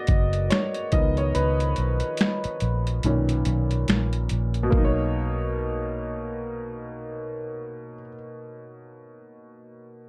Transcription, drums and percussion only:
0, 0, Header, 1, 2, 480
1, 0, Start_track
1, 0, Key_signature, 5, "major"
1, 0, Tempo, 845070
1, 766, Time_signature, 4, 2, 24, 8
1, 5729, End_track
2, 0, Start_track
2, 0, Title_t, "Drums"
2, 41, Note_on_c, 9, 42, 57
2, 48, Note_on_c, 9, 36, 84
2, 98, Note_off_c, 9, 42, 0
2, 105, Note_off_c, 9, 36, 0
2, 188, Note_on_c, 9, 42, 48
2, 244, Note_off_c, 9, 42, 0
2, 287, Note_on_c, 9, 42, 77
2, 296, Note_on_c, 9, 38, 104
2, 299, Note_on_c, 9, 26, 88
2, 344, Note_off_c, 9, 42, 0
2, 353, Note_off_c, 9, 38, 0
2, 356, Note_off_c, 9, 26, 0
2, 423, Note_on_c, 9, 42, 41
2, 480, Note_off_c, 9, 42, 0
2, 521, Note_on_c, 9, 42, 62
2, 526, Note_on_c, 9, 36, 89
2, 578, Note_off_c, 9, 42, 0
2, 583, Note_off_c, 9, 36, 0
2, 665, Note_on_c, 9, 42, 36
2, 722, Note_off_c, 9, 42, 0
2, 766, Note_on_c, 9, 42, 73
2, 823, Note_off_c, 9, 42, 0
2, 910, Note_on_c, 9, 42, 44
2, 967, Note_off_c, 9, 42, 0
2, 1000, Note_on_c, 9, 42, 60
2, 1057, Note_off_c, 9, 42, 0
2, 1135, Note_on_c, 9, 42, 45
2, 1192, Note_off_c, 9, 42, 0
2, 1235, Note_on_c, 9, 42, 76
2, 1254, Note_on_c, 9, 38, 93
2, 1257, Note_on_c, 9, 26, 77
2, 1291, Note_off_c, 9, 42, 0
2, 1311, Note_off_c, 9, 38, 0
2, 1314, Note_off_c, 9, 26, 0
2, 1385, Note_on_c, 9, 42, 44
2, 1442, Note_off_c, 9, 42, 0
2, 1479, Note_on_c, 9, 42, 54
2, 1536, Note_off_c, 9, 42, 0
2, 1629, Note_on_c, 9, 42, 40
2, 1686, Note_off_c, 9, 42, 0
2, 1722, Note_on_c, 9, 42, 69
2, 1779, Note_off_c, 9, 42, 0
2, 1868, Note_on_c, 9, 42, 45
2, 1925, Note_off_c, 9, 42, 0
2, 1961, Note_on_c, 9, 42, 62
2, 2018, Note_off_c, 9, 42, 0
2, 2106, Note_on_c, 9, 42, 46
2, 2163, Note_off_c, 9, 42, 0
2, 2204, Note_on_c, 9, 42, 70
2, 2213, Note_on_c, 9, 38, 102
2, 2216, Note_on_c, 9, 26, 79
2, 2260, Note_off_c, 9, 42, 0
2, 2270, Note_off_c, 9, 38, 0
2, 2273, Note_off_c, 9, 26, 0
2, 2344, Note_on_c, 9, 42, 41
2, 2401, Note_off_c, 9, 42, 0
2, 2439, Note_on_c, 9, 42, 62
2, 2496, Note_off_c, 9, 42, 0
2, 2580, Note_on_c, 9, 42, 35
2, 2637, Note_off_c, 9, 42, 0
2, 2683, Note_on_c, 9, 36, 98
2, 2740, Note_off_c, 9, 36, 0
2, 5729, End_track
0, 0, End_of_file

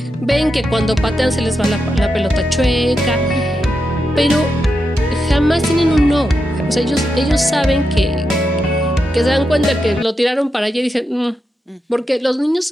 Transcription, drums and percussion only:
0, 0, Header, 1, 2, 480
1, 0, Start_track
1, 0, Key_signature, 4, "major"
1, 0, Tempo, 666667
1, 701, Time_signature, 4, 2, 24, 8
1, 7219, End_track
2, 0, Start_track
2, 0, Title_t, "Drums"
2, 100, Note_on_c, 9, 48, 56
2, 172, Note_off_c, 9, 48, 0
2, 220, Note_on_c, 9, 47, 74
2, 292, Note_off_c, 9, 47, 0
2, 460, Note_on_c, 9, 43, 78
2, 532, Note_off_c, 9, 43, 0
2, 581, Note_on_c, 9, 43, 82
2, 653, Note_off_c, 9, 43, 0
2, 701, Note_on_c, 9, 36, 107
2, 701, Note_on_c, 9, 51, 47
2, 773, Note_off_c, 9, 36, 0
2, 773, Note_off_c, 9, 51, 0
2, 1179, Note_on_c, 9, 54, 66
2, 1180, Note_on_c, 9, 38, 125
2, 1180, Note_on_c, 9, 51, 67
2, 1251, Note_off_c, 9, 54, 0
2, 1252, Note_off_c, 9, 38, 0
2, 1252, Note_off_c, 9, 51, 0
2, 1422, Note_on_c, 9, 36, 98
2, 1494, Note_off_c, 9, 36, 0
2, 1657, Note_on_c, 9, 51, 53
2, 1661, Note_on_c, 9, 36, 84
2, 1729, Note_off_c, 9, 51, 0
2, 1733, Note_off_c, 9, 36, 0
2, 1901, Note_on_c, 9, 36, 83
2, 1973, Note_off_c, 9, 36, 0
2, 2140, Note_on_c, 9, 51, 67
2, 2141, Note_on_c, 9, 38, 125
2, 2141, Note_on_c, 9, 54, 73
2, 2212, Note_off_c, 9, 51, 0
2, 2213, Note_off_c, 9, 38, 0
2, 2213, Note_off_c, 9, 54, 0
2, 2619, Note_on_c, 9, 51, 47
2, 2620, Note_on_c, 9, 36, 118
2, 2691, Note_off_c, 9, 51, 0
2, 2692, Note_off_c, 9, 36, 0
2, 3096, Note_on_c, 9, 54, 72
2, 3097, Note_on_c, 9, 38, 112
2, 3097, Note_on_c, 9, 51, 72
2, 3168, Note_off_c, 9, 54, 0
2, 3169, Note_off_c, 9, 38, 0
2, 3169, Note_off_c, 9, 51, 0
2, 3343, Note_on_c, 9, 36, 99
2, 3415, Note_off_c, 9, 36, 0
2, 3575, Note_on_c, 9, 51, 60
2, 3581, Note_on_c, 9, 36, 86
2, 3647, Note_off_c, 9, 51, 0
2, 3653, Note_off_c, 9, 36, 0
2, 3820, Note_on_c, 9, 36, 89
2, 3892, Note_off_c, 9, 36, 0
2, 4058, Note_on_c, 9, 51, 76
2, 4059, Note_on_c, 9, 38, 111
2, 4059, Note_on_c, 9, 54, 73
2, 4130, Note_off_c, 9, 51, 0
2, 4131, Note_off_c, 9, 38, 0
2, 4131, Note_off_c, 9, 54, 0
2, 4303, Note_on_c, 9, 36, 86
2, 4375, Note_off_c, 9, 36, 0
2, 4540, Note_on_c, 9, 51, 48
2, 4541, Note_on_c, 9, 36, 117
2, 4612, Note_off_c, 9, 51, 0
2, 4613, Note_off_c, 9, 36, 0
2, 5016, Note_on_c, 9, 54, 63
2, 5017, Note_on_c, 9, 38, 127
2, 5017, Note_on_c, 9, 51, 70
2, 5088, Note_off_c, 9, 54, 0
2, 5089, Note_off_c, 9, 38, 0
2, 5089, Note_off_c, 9, 51, 0
2, 5263, Note_on_c, 9, 36, 98
2, 5335, Note_off_c, 9, 36, 0
2, 5498, Note_on_c, 9, 51, 54
2, 5502, Note_on_c, 9, 36, 86
2, 5570, Note_off_c, 9, 51, 0
2, 5574, Note_off_c, 9, 36, 0
2, 5741, Note_on_c, 9, 36, 91
2, 5813, Note_off_c, 9, 36, 0
2, 5976, Note_on_c, 9, 51, 72
2, 5977, Note_on_c, 9, 38, 122
2, 5977, Note_on_c, 9, 54, 69
2, 6048, Note_off_c, 9, 51, 0
2, 6049, Note_off_c, 9, 38, 0
2, 6049, Note_off_c, 9, 54, 0
2, 6457, Note_on_c, 9, 51, 44
2, 6460, Note_on_c, 9, 36, 112
2, 6529, Note_off_c, 9, 51, 0
2, 6532, Note_off_c, 9, 36, 0
2, 6936, Note_on_c, 9, 54, 70
2, 6937, Note_on_c, 9, 38, 118
2, 6937, Note_on_c, 9, 51, 68
2, 7008, Note_off_c, 9, 54, 0
2, 7009, Note_off_c, 9, 38, 0
2, 7009, Note_off_c, 9, 51, 0
2, 7219, End_track
0, 0, End_of_file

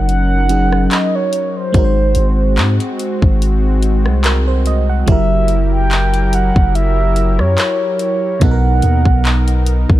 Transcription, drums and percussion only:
0, 0, Header, 1, 2, 480
1, 0, Start_track
1, 0, Tempo, 833333
1, 1006, Time_signature, 4, 2, 24, 8
1, 5755, End_track
2, 0, Start_track
2, 0, Title_t, "Drums"
2, 51, Note_on_c, 9, 42, 66
2, 108, Note_off_c, 9, 42, 0
2, 285, Note_on_c, 9, 42, 74
2, 342, Note_off_c, 9, 42, 0
2, 418, Note_on_c, 9, 37, 89
2, 475, Note_off_c, 9, 37, 0
2, 526, Note_on_c, 9, 42, 65
2, 527, Note_on_c, 9, 39, 112
2, 583, Note_off_c, 9, 42, 0
2, 585, Note_off_c, 9, 39, 0
2, 764, Note_on_c, 9, 42, 69
2, 822, Note_off_c, 9, 42, 0
2, 1003, Note_on_c, 9, 42, 69
2, 1005, Note_on_c, 9, 36, 95
2, 1061, Note_off_c, 9, 42, 0
2, 1062, Note_off_c, 9, 36, 0
2, 1237, Note_on_c, 9, 42, 70
2, 1295, Note_off_c, 9, 42, 0
2, 1483, Note_on_c, 9, 42, 37
2, 1484, Note_on_c, 9, 39, 99
2, 1541, Note_off_c, 9, 39, 0
2, 1541, Note_off_c, 9, 42, 0
2, 1614, Note_on_c, 9, 42, 65
2, 1672, Note_off_c, 9, 42, 0
2, 1725, Note_on_c, 9, 42, 73
2, 1783, Note_off_c, 9, 42, 0
2, 1857, Note_on_c, 9, 36, 84
2, 1914, Note_off_c, 9, 36, 0
2, 1970, Note_on_c, 9, 42, 65
2, 2027, Note_off_c, 9, 42, 0
2, 2203, Note_on_c, 9, 42, 73
2, 2261, Note_off_c, 9, 42, 0
2, 2337, Note_on_c, 9, 37, 91
2, 2394, Note_off_c, 9, 37, 0
2, 2443, Note_on_c, 9, 42, 64
2, 2444, Note_on_c, 9, 39, 114
2, 2500, Note_off_c, 9, 42, 0
2, 2502, Note_off_c, 9, 39, 0
2, 2682, Note_on_c, 9, 42, 68
2, 2740, Note_off_c, 9, 42, 0
2, 2924, Note_on_c, 9, 42, 72
2, 2925, Note_on_c, 9, 36, 100
2, 2981, Note_off_c, 9, 42, 0
2, 2983, Note_off_c, 9, 36, 0
2, 3157, Note_on_c, 9, 42, 73
2, 3215, Note_off_c, 9, 42, 0
2, 3406, Note_on_c, 9, 39, 101
2, 3406, Note_on_c, 9, 42, 37
2, 3463, Note_off_c, 9, 42, 0
2, 3464, Note_off_c, 9, 39, 0
2, 3534, Note_on_c, 9, 42, 65
2, 3592, Note_off_c, 9, 42, 0
2, 3646, Note_on_c, 9, 42, 73
2, 3703, Note_off_c, 9, 42, 0
2, 3778, Note_on_c, 9, 36, 83
2, 3836, Note_off_c, 9, 36, 0
2, 3890, Note_on_c, 9, 42, 64
2, 3948, Note_off_c, 9, 42, 0
2, 4125, Note_on_c, 9, 42, 76
2, 4182, Note_off_c, 9, 42, 0
2, 4257, Note_on_c, 9, 37, 90
2, 4315, Note_off_c, 9, 37, 0
2, 4365, Note_on_c, 9, 42, 65
2, 4367, Note_on_c, 9, 39, 113
2, 4423, Note_off_c, 9, 42, 0
2, 4424, Note_off_c, 9, 39, 0
2, 4604, Note_on_c, 9, 42, 65
2, 4662, Note_off_c, 9, 42, 0
2, 4845, Note_on_c, 9, 42, 72
2, 4848, Note_on_c, 9, 36, 105
2, 4903, Note_off_c, 9, 42, 0
2, 4905, Note_off_c, 9, 36, 0
2, 5082, Note_on_c, 9, 42, 72
2, 5140, Note_off_c, 9, 42, 0
2, 5215, Note_on_c, 9, 36, 85
2, 5273, Note_off_c, 9, 36, 0
2, 5329, Note_on_c, 9, 42, 38
2, 5330, Note_on_c, 9, 39, 97
2, 5387, Note_off_c, 9, 39, 0
2, 5387, Note_off_c, 9, 42, 0
2, 5458, Note_on_c, 9, 42, 66
2, 5516, Note_off_c, 9, 42, 0
2, 5567, Note_on_c, 9, 42, 74
2, 5625, Note_off_c, 9, 42, 0
2, 5700, Note_on_c, 9, 36, 88
2, 5755, Note_off_c, 9, 36, 0
2, 5755, End_track
0, 0, End_of_file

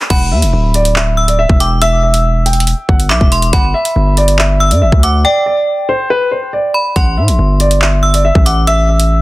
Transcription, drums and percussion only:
0, 0, Header, 1, 2, 480
1, 0, Start_track
1, 0, Key_signature, 1, "minor"
1, 0, Tempo, 428571
1, 115, Time_signature, 4, 2, 24, 8
1, 10315, End_track
2, 0, Start_track
2, 0, Title_t, "Drums"
2, 114, Note_on_c, 9, 42, 81
2, 115, Note_on_c, 9, 36, 114
2, 115, Note_on_c, 9, 49, 105
2, 226, Note_off_c, 9, 42, 0
2, 227, Note_off_c, 9, 36, 0
2, 227, Note_off_c, 9, 49, 0
2, 475, Note_on_c, 9, 42, 81
2, 587, Note_off_c, 9, 42, 0
2, 832, Note_on_c, 9, 42, 70
2, 944, Note_off_c, 9, 42, 0
2, 954, Note_on_c, 9, 42, 84
2, 1066, Note_off_c, 9, 42, 0
2, 1075, Note_on_c, 9, 39, 116
2, 1187, Note_off_c, 9, 39, 0
2, 1436, Note_on_c, 9, 42, 81
2, 1548, Note_off_c, 9, 42, 0
2, 1674, Note_on_c, 9, 36, 104
2, 1786, Note_off_c, 9, 36, 0
2, 1796, Note_on_c, 9, 42, 95
2, 1908, Note_off_c, 9, 42, 0
2, 2034, Note_on_c, 9, 42, 86
2, 2146, Note_off_c, 9, 42, 0
2, 2394, Note_on_c, 9, 42, 80
2, 2506, Note_off_c, 9, 42, 0
2, 2755, Note_on_c, 9, 42, 59
2, 2835, Note_off_c, 9, 42, 0
2, 2835, Note_on_c, 9, 42, 60
2, 2915, Note_off_c, 9, 42, 0
2, 2915, Note_on_c, 9, 42, 61
2, 2991, Note_off_c, 9, 42, 0
2, 2991, Note_on_c, 9, 42, 78
2, 3103, Note_off_c, 9, 42, 0
2, 3235, Note_on_c, 9, 36, 105
2, 3347, Note_off_c, 9, 36, 0
2, 3356, Note_on_c, 9, 42, 77
2, 3468, Note_off_c, 9, 42, 0
2, 3475, Note_on_c, 9, 39, 117
2, 3587, Note_off_c, 9, 39, 0
2, 3594, Note_on_c, 9, 36, 102
2, 3706, Note_off_c, 9, 36, 0
2, 3716, Note_on_c, 9, 42, 97
2, 3828, Note_off_c, 9, 42, 0
2, 3835, Note_on_c, 9, 42, 71
2, 3947, Note_off_c, 9, 42, 0
2, 3954, Note_on_c, 9, 42, 83
2, 3955, Note_on_c, 9, 36, 113
2, 4066, Note_off_c, 9, 42, 0
2, 4067, Note_off_c, 9, 36, 0
2, 4314, Note_on_c, 9, 42, 83
2, 4426, Note_off_c, 9, 42, 0
2, 4671, Note_on_c, 9, 42, 68
2, 4783, Note_off_c, 9, 42, 0
2, 4793, Note_on_c, 9, 42, 86
2, 4905, Note_off_c, 9, 42, 0
2, 4914, Note_on_c, 9, 39, 116
2, 5026, Note_off_c, 9, 39, 0
2, 5275, Note_on_c, 9, 42, 79
2, 5387, Note_off_c, 9, 42, 0
2, 5514, Note_on_c, 9, 36, 105
2, 5626, Note_off_c, 9, 36, 0
2, 5636, Note_on_c, 9, 42, 96
2, 5748, Note_off_c, 9, 42, 0
2, 7794, Note_on_c, 9, 42, 83
2, 7795, Note_on_c, 9, 36, 114
2, 7906, Note_off_c, 9, 42, 0
2, 7907, Note_off_c, 9, 36, 0
2, 8155, Note_on_c, 9, 42, 82
2, 8267, Note_off_c, 9, 42, 0
2, 8512, Note_on_c, 9, 42, 70
2, 8624, Note_off_c, 9, 42, 0
2, 8634, Note_on_c, 9, 42, 84
2, 8746, Note_off_c, 9, 42, 0
2, 8755, Note_on_c, 9, 39, 113
2, 8867, Note_off_c, 9, 39, 0
2, 9116, Note_on_c, 9, 42, 78
2, 9228, Note_off_c, 9, 42, 0
2, 9355, Note_on_c, 9, 36, 104
2, 9467, Note_off_c, 9, 36, 0
2, 9477, Note_on_c, 9, 42, 96
2, 9589, Note_off_c, 9, 42, 0
2, 9715, Note_on_c, 9, 42, 85
2, 9827, Note_off_c, 9, 42, 0
2, 10075, Note_on_c, 9, 42, 82
2, 10187, Note_off_c, 9, 42, 0
2, 10315, End_track
0, 0, End_of_file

